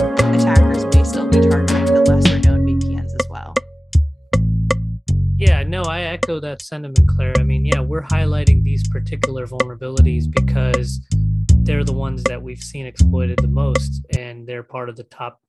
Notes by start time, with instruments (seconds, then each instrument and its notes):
Already playing: analog synth pad G#3 A#3 C#4, upright piano A#3 C#4 G#4 C#5
0.00 clean electric guitar C#4 G#4 C5
0.17 fingered electric bass A#2, clean electric guitar A#3 C#4 G#4 C5, cross-stick, clap, closed hi-hat, shaker
0.39 shaker
0.55 fingered electric bass G#2, clean electric guitar A#3 C#4 G#4 C5, kick, closed hi-hat, shaker
0.74 clean electric guitar G#4 C5, shaker
0.78 clean electric guitar C#4
0.92 kick, closed hi-hat, shaker
1.13 clean electric guitar C#4 G#4 C5, shaker
1.32 fingered electric bass F2, clean electric guitar A#3 C#4 G#4 C5, vibraphone A#4, closed hi-hat, shaker
1.51 clean electric guitar C#4 G#4 C5, shaker
1.68 clean electric guitar A#3 C#4 G#4, vibraphone C#5, clap, closed hi-hat, shaker
1.87 shaker
2.06 fingered electric bass F#1, closed hi-hat, shaker
2.25 snare, shaker
2.43 fingered electric bass F1, kick, closed hi-hat
2.81 closed hi-hat
3.20 cross-stick, closed hi-hat
3.56 cross-stick, closed hi-hat
3.93 fingered electric bass C2, kick, closed hi-hat
4.34 fingered electric bass A1, cross-stick, closed hi-hat
4.71 cross-stick, closed hi-hat
5.08 fingered electric bass F#1, closed hi-hat
5.47 kick, closed hi-hat
5.84 closed hi-hat
6.23 cross-stick, closed hi-hat
6.60 closed hi-hat
6.96 fingered electric bass F#1, kick, closed hi-hat
7.35 fingered electric bass C#2, cross-stick, closed hi-hat
7.72 cross-stick, closed hi-hat
8.10 fingered electric bass F#1, closed hi-hat
8.47 fingered electric bass G#1, kick, closed hi-hat
8.85 closed hi-hat
9.24 cross-stick, closed hi-hat
9.60 cross-stick, closed hi-hat
9.97 fingered electric bass D#2, kick, closed hi-hat
10.37 fingered electric bass C2, cross-stick, closed hi-hat
10.74 cross-stick, closed hi-hat
11.11 fingered electric bass G#1, closed hi-hat
11.49 fingered electric bass A#1, kick, closed hi-hat
11.87 closed hi-hat
12.25 cross-stick, closed hi-hat
12.61 closed hi-hat
12.99 fingered electric bass F2, kick, closed hi-hat
13.38 fingered electric bass C#2, cross-stick, closed hi-hat
13.75 cross-stick, closed hi-hat
14.13 fingered electric bass F#1, closed hi-hat